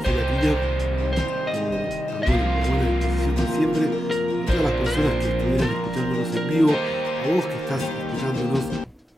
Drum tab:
HH |x-x-x-x-x-x-|x-x-x-x-x-x-|x-x-x-x-x-x-|------------|
SD |------o-----|------o-----|------o-----|------o-oooo|
BD |o-----------|o-----------|o-----------|------------|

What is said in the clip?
Felatina por, bueno, la buena disposición de siempre, a todas las personas que estuvieron escuchándonos en vivo, a vos que estás escuchándonos